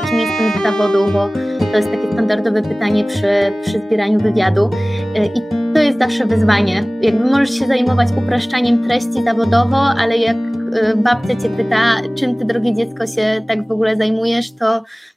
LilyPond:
<<
  \new Staff \with { instrumentName = "Cello" } { \time 3/4 \key c \minor \tempo 4 = 115 ees'4 g'4 r4 | r2. | r2. | r2. |
r2. | r2. | r2. | r2. |
r2. | }
  \new Staff \with { instrumentName = "Steel-string acoustic guitar" } { \time 3/4 \key c \minor << { <ees' g'>8 g'4. ees'8 c'8 | <aes c' ees' aes'>8 aes'4. ees'8 c'8 | ees'8 aes'2~ aes'8 | bes'8 d'4 bes4 bes'8 |
bes'8 d'4 bes4 bes'8 | bes'8 d'4 bes4 bes'8 | bes'8 d'4 bes4 bes'8 | <g d' ees' g'>2.~ |
<g d' ees' g'>2. | } \\ { c4 g4 g,4 | aes,4 aes4 ees4 | aes,4 aes4 bes,8 aes,8 | g,4 r2 |
g,4 r2 | g,4 r2 | g,4 r2 | c2.~ |
c2. | } >> }
>>